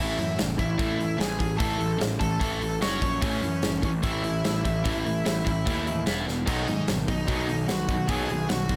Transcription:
Already playing: picked electric bass A1, distorted electric guitar A2 E3, lead electric guitar E4
0.00 distorted electric guitar A3, lead electric guitar E5
0.18 picked electric bass F#2, distorted electric guitar A2 E3, open hi-hat
0.39 picked electric bass F#1, distorted electric guitar A2 E3, snare, open hi-hat
0.58 picked electric bass A1, distorted electric guitar A2 E3, lead electric guitar E4 E5, kick, open hi-hat
0.78 picked electric bass A1, distorted electric guitar A2 E3 A3, kick, open hi-hat
0.99 distorted electric guitar A2 E3, open hi-hat
1.18 picked electric bass A1, distorted electric guitar A2 E3, lead electric guitar G#4 G#5, snare, open hi-hat
1.39 picked electric bass A1, distorted electric guitar A2 E3, kick, open hi-hat
1.58 picked electric bass A1, distorted electric guitar A2 E3 A3, lead electric guitar A4 A5, kick, open hi-hat
1.78 picked electric bass A1, distorted electric guitar A2 E3, open hi-hat
1.98 picked electric bass A1, distorted electric guitar A2 E3, snare, open hi-hat
2.19 picked electric bass A1, distorted electric guitar A2 E3, lead electric guitar A4 A5, kick, open hi-hat
2.40 picked electric bass A1, distorted electric guitar A2 E3 A3, kick, open hi-hat
2.60 distorted electric guitar A2 E3, open hi-hat
2.81 picked electric bass F#1, distorted electric guitar F#3 C#4 F#4, lead electric guitar C#5 C#6, snare, open hi-hat
3.02 picked electric bass A#1, distorted electric guitar F#3 C#4, kick, open hi-hat
3.21 picked electric bass A1, distorted electric guitar A2 E3 A3, lead electric guitar C#4 C#5, kick, open hi-hat
3.41 picked electric bass F#2, distorted electric guitar A2 E3, open hi-hat
3.62 picked electric bass F#1, distorted electric guitar A2 E3, snare, open hi-hat
3.82 picked electric bass A1, distorted electric guitar A2 E3, lead electric guitar C#4 C#5, kick, open hi-hat
4.02 picked electric bass A1, distorted electric guitar A2 E3 A3, lead electric guitar E4 E5, kick, open hi-hat
4.23 distorted electric guitar A2 E3, open hi-hat
4.44 picked electric bass A1, distorted electric guitar A2 E3, snare, open hi-hat
4.65 picked electric bass A1, distorted electric guitar A2 E3, kick, open hi-hat
4.84 picked electric bass A1, distorted electric guitar A2 E3 A3, kick, open hi-hat
5.06 picked electric bass A1, distorted electric guitar A2 E3, open hi-hat
5.25 picked electric bass A1, distorted electric guitar A2 E3, snare, open hi-hat
5.45 picked electric bass A1, distorted electric guitar A2 E3, kick, open hi-hat
5.66 picked electric bass D#2, distorted electric guitar A2 E3 A3, kick, open hi-hat
5.87 distorted electric guitar A2 E3, open hi-hat
6.06 picked electric bass E1, distorted electric guitar E3 B3 E4, snare, open hi-hat
6.26 picked electric bass E1, distorted electric guitar E3 B3, snare
6.46 picked electric bass B1, distorted electric guitar B2 D#3 F#3, overdriven electric guitar B3, lead electric guitar D#4 D#5, kick, open hi-hat, crash
6.67 picked electric bass G#2, distorted electric guitar B2 D#3, overdriven electric guitar F#3, open hi-hat
6.88 picked electric bass G#1, distorted electric guitar B2 D#3, overdriven electric guitar F#3, snare, open hi-hat
7.08 picked electric bass B1, distorted electric guitar B2 D#3, overdriven electric guitar F#3, lead electric guitar D#4 D#5, kick, open hi-hat
7.27 picked electric bass B1, distorted electric guitar B2 D#3 F#3, overdriven electric guitar B3, kick, open hi-hat
7.48 distorted electric guitar B2 D#3, overdriven electric guitar F#3, open hi-hat
7.68 picked electric bass B1, distorted electric guitar B2 D#3, overdriven electric guitar F#3, lead electric guitar F#4 F#5, snare, open hi-hat
7.88 picked electric bass B1, distorted electric guitar B2 D#3, overdriven electric guitar F#3, kick, open hi-hat
8.08 picked electric bass B1, distorted electric guitar B2 D#3 F#3, overdriven electric guitar B3, lead electric guitar G#4 G#5, kick, open hi-hat
8.29 picked electric bass B1, distorted electric guitar B2 D#3, overdriven electric guitar F#3, open hi-hat
8.49 picked electric bass B1, distorted electric guitar B2 D#3, overdriven electric guitar F#3, lead electric guitar F#4 F#5, snare, open hi-hat
8.69 picked electric bass B1, distorted electric guitar B2 D#3, overdriven electric guitar F#3, kick, open hi-hat

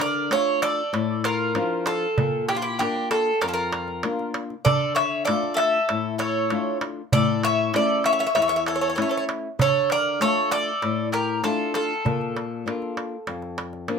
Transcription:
Already playing: nylon-string guitar D3
0.00 mandolin A#4, bouzouki D5, darbuka tek
0.30 nylon-string guitar A3 D4 F4, mandolin A4, bouzouki C#5, darbuka tek
0.62 mandolin A4, bouzouki D5, darbuka tek
0.93 nylon-string guitar A2, darbuka tek
1.24 mandolin F4, bouzouki A#4, darbuka tek
1.55 nylon-string guitar F3 D4 F4, darbuka tek
1.86 mandolin F4, bouzouki A4, darbuka tek
2.18 nylon-string guitar A#2, darbuka dum
2.49 mandolin E4, bouzouki G4, darbuka tek
2.55 mandolin D4, bouzouki F4
2.62 mandolin E4, bouzouki G4
2.79 nylon-string guitar A#3 D4 F4, mandolin D4, bouzouki G4, darbuka tek
2.96 darbuka tek
3.11 mandolin F4, bouzouki A4, darbuka tek
3.41 nylon-string guitar F2, mandolin F4, bouzouki A#4, darbuka tek
3.48 mandolin F4, bouzouki A4
3.54 mandolin F4, bouzouki A#4
3.73 darbuka tek
3.88 darbuka tek
4.03 nylon-string guitar A#3 D4 F4, darbuka tek
4.19 darbuka tek
4.34 darbuka tek
4.50 darbuka tek
4.65 nylon-string guitar D3, mandolin A4, bouzouki D5, darbuka dum
4.95 mandolin C#5, bouzouki E5, darbuka tek
5.25 nylon-string guitar A3 D4, mandolin A4, bouzouki D5, darbuka tek
5.29 nylon-string guitar F4
5.43 darbuka tek
5.54 mandolin A4, bouzouki E5, darbuka tek
5.89 nylon-string guitar A2, darbuka tek
6.18 mandolin A4, bouzouki C#5, darbuka tek
6.50 nylon-string guitar A3 D4 F4, darbuka tek
6.81 darbuka tek
7.12 nylon-string guitar A2, mandolin A4, bouzouki D5, darbuka dum
7.43 mandolin C#5, bouzouki E5, darbuka tek
7.74 nylon-string guitar C#3 A3 E4, mandolin A4, bouzouki D5, darbuka tek
7.89 darbuka tek
8.04 mandolin C#5, bouzouki E5, darbuka tek
8.12 mandolin C#5, bouzouki E5
8.19 mandolin C#5, bouzouki E5
8.27 mandolin C#5, bouzouki E5
8.35 nylon-string guitar E2, mandolin C#5, bouzouki E5, darbuka tek
8.42 mandolin C#5, bouzouki E5
8.48 mandolin C#5, bouzouki E5
8.56 mandolin C#5, bouzouki E5
8.66 mandolin A4, bouzouki C#5, darbuka tek
8.74 mandolin A4, bouzouki C#5
8.81 mandolin A4, bouzouki C#5
8.88 mandolin A4, bouzouki C#5
8.95 nylon-string guitar A3 C#4 E4, mandolin A4, bouzouki C#5, darbuka tek
9.02 mandolin A4, bouzouki C#5
9.09 mandolin A4, bouzouki C#5
9.17 mandolin A4, bouzouki C#5
9.29 darbuka tek
9.59 nylon-string guitar D3, mandolin A4, bouzouki C#5, darbuka dum
9.90 mandolin A#4, bouzouki D5, darbuka tek
10.20 nylon-string guitar A3 D4 F4, mandolin A4, bouzouki C#5, darbuka tek
10.37 darbuka tek
10.51 mandolin A4, bouzouki D5, darbuka tek
10.82 nylon-string guitar A2, darbuka tek
11.12 mandolin G4, bouzouki A#4, darbuka tek
11.43 nylon-string guitar A3 D4 F4, mandolin F4, bouzouki A4, darbuka tek
11.74 mandolin F4, bouzouki A4, darbuka tek
12.05 nylon-string guitar A#2, darbuka dum
12.21 darbuka tek
12.37 darbuka tek
12.66 nylon-string guitar A#3 D4 F4, darbuka tek
12.82 darbuka tek
12.97 darbuka tek
13.27 nylon-string guitar F2, darbuka tek
13.42 darbuka tek
13.58 darbuka tek
13.73 darbuka tek
13.88 nylon-string guitar F3 A#3 D4, darbuka tek

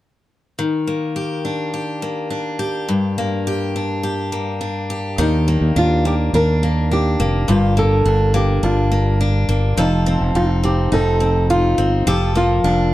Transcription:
0.59 steel-string acoustic guitar D#3
0.87 steel-string acoustic guitar A#3
1.16 steel-string acoustic guitar G4
1.45 steel-string acoustic guitar D4
1.74 steel-string acoustic guitar G4
2.02 steel-string acoustic guitar A#3
2.30 steel-string acoustic guitar D4
2.59 steel-string acoustic guitar G4
2.89 steel-string acoustic guitar G2
3.18 steel-string acoustic guitar A#3
3.47 steel-string acoustic guitar G4
3.76 steel-string acoustic guitar D4
4.03 steel-string acoustic guitar G4
4.32 steel-string acoustic guitar A#3
4.61 steel-string acoustic guitar D4
4.90 steel-string acoustic guitar G4
5.18 fingered electric bass D#2, steel-string acoustic guitar D#3 G4, nylon-string guitar D#4
5.48 steel-string acoustic guitar A#3
5.61 fingered electric bass D#2
5.76 fingered electric bass D#2, steel-string acoustic guitar D4, nylon-string guitar F4
6.05 steel-string acoustic guitar A#3, nylon-string guitar G4
6.33 fingered electric bass D#2, steel-string acoustic guitar D4, nylon-string guitar A#4
6.63 steel-string acoustic guitar A#3
6.91 steel-string acoustic guitar D4, nylon-string guitar G4
7.20 fingered electric bass F1, steel-string acoustic guitar A#3
7.48 fingered electric bass G1, steel-string acoustic guitar G2 G4, nylon-string guitar F4
7.77 steel-string acoustic guitar A#3, nylon-string guitar A4
8.05 fingered electric bass G1, steel-string acoustic guitar D4
8.34 steel-string acoustic guitar A#3, nylon-string guitar G4
8.63 fingered electric bass G1, steel-string acoustic guitar D4, nylon-string guitar F4
8.92 steel-string acoustic guitar A#3
9.21 steel-string acoustic guitar D4
9.49 fingered electric bass G1, steel-string acoustic guitar A#3
9.77 fingered electric bass F1, steel-string acoustic guitar F3 A4, nylon-string guitar D#4
10.06 steel-string acoustic guitar C4
10.21 fingered electric bass F1
10.35 fingered electric bass F1, steel-string acoustic guitar D#4, nylon-string guitar F4
10.63 steel-string acoustic guitar C4, nylon-string guitar G4
10.92 fingered electric bass F1, steel-string acoustic guitar D#4, nylon-string guitar A4
11.20 steel-string acoustic guitar C4
11.50 steel-string acoustic guitar D#4, nylon-string guitar F4
11.78 fingered electric bass G1, steel-string acoustic guitar C4
12.07 fingered electric bass F1, steel-string acoustic guitar F3 A4, nylon-string guitar G4
12.35 steel-string acoustic guitar A#3, nylon-string guitar F4
12.64 fingered electric bass F1, steel-string acoustic guitar D4

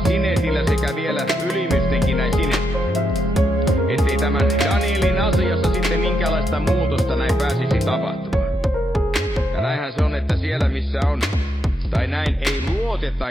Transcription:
0.03 808-style bass C2, synth keys C3 E3 E4, grand piano C#5, ambient pad E5 G5 C6, kick, closed hi-hat
0.26 808-style bass E2
0.36 808-style bass C2, grand piano C5, kick, closed hi-hat
0.47 grand piano A#4
0.57 808-style bass A#1
0.67 808-style bass C2, grand piano G#4, kick, cross-stick, closed hi-hat
0.78 closed hi-hat
0.88 closed hi-hat
1.08 synth keys E3 G3 C4 E4 A#4, grand piano C5
1.19 closed hi-hat
1.29 grand piano E5, snare, clap
1.40 closed hi-hat
1.50 cross-stick, closed hi-hat
1.69 808-style bass F1, synth keys C3 F3 G#3 F4, ambient pad G#3 F5, grand piano C#5, kick, closed hi-hat
1.73 synth keys G#4
1.91 808-style bass F1
2.02 808-style bass F1, grand piano C5, kick, closed hi-hat
2.12 grand piano A#4
2.32 808-style bass F1, grand piano G#4, kick, closed hi-hat
2.43 closed hi-hat
2.53 snare, clap
2.74 grand piano C5
2.85 808-style bass G#2
2.94 synth keys F3 G#3 C4 F4 G4, grand piano E5, closed hi-hat
3.10 808-style bass F1
3.16 closed hi-hat
3.34 808-style bass C#2, synth keys F3 G#3 C#4 F4, ambient pad C#5 C#6, grand piano C#5, kick, closed hi-hat
3.39 synth keys G#4
3.67 808-style bass F2, grand piano C5, kick, closed hi-hat
3.78 grand piano A#4
3.88 808-style bass C#3
3.98 808-style bass C#2, grand piano G#4, kick, closed hi-hat
4.09 closed hi-hat
4.19 closed hi-hat
4.40 808-style bass C#2, grand piano C#5, kick
4.50 closed hi-hat
4.60 808-style bass G#2, grand piano F5, snare, clap
4.71 808-style bass C#2, kick, closed hi-hat
4.81 closed hi-hat, open hi-hat
4.88 closed hi-hat
4.95 closed hi-hat
5.00 808-style bass F1, synth keys C3 F3 G#3 F4, ambient pad G#4 C6, grand piano C#5, kick, closed hi-hat
5.04 synth keys G#4
5.23 808-style bass G#1
5.33 808-style bass F2, grand piano C5, kick, closed hi-hat
5.43 grand piano A#4
5.64 808-style bass F1, grand piano G#4, kick, closed hi-hat
5.74 closed hi-hat
5.84 snare, clap
6.05 grand piano C5
6.26 grand piano E5, closed hi-hat
6.47 808-style bass F2, closed hi-hat
6.57 808-style bass F1
6.65 808-style bass C2, synth keys C3 E3 E4, grand piano C#5, ambient pad E5 G5, kick, closed hi-hat
6.88 808-style bass E2
6.98 808-style bass C2, grand piano C5, kick, closed hi-hat
7.09 grand piano A#4
7.19 808-style bass A#1
7.29 808-style bass C2, grand piano G#4, kick, cross-stick, closed hi-hat
7.40 closed hi-hat
7.50 808-style bass C3, closed hi-hat
7.70 808-style bass G2, synth keys E3 G3 C4 E4 A#4, grand piano C5, kick
7.81 closed hi-hat
7.92 grand piano E5
8.33 808-style bass F1, grand piano C#5, kick
8.54 808-style bass F1
8.64 808-style bass F1, grand piano C5, kick
8.74 grand piano A#4
8.95 808-style bass F1, grand piano G#4, kick
9.15 808-style bass G#2, snare, clap
9.26 808-style bass F1
9.36 808-style bass F1, grand piano C5, kick
9.57 808-style bass C3, grand piano E5
9.98 808-style bass C#2, kick
10.29 808-style bass F2, kick
10.50 808-style bass C#3
10.61 808-style bass C#2, kick
11.02 808-style bass C#2, kick
11.22 808-style bass G#2, snare, clap
11.33 808-style bass C#2, kick
11.64 808-style bass F1, kick
11.85 808-style bass G#1
11.95 808-style bass F2, kick
12.26 808-style bass F1, kick
12.46 snare, clap
12.57 808-style bass F2
12.67 808-style bass F1, kick

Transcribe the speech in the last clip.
sinetillä sekä vielä ylimystenkin näin sinetillä. Ettei tämän Danielin asiassa sitten minkäänlaista muutosta näin pääsisi tapahtumaan. Ja näinhän se on, että siellä missä on, tai näin ei luoteta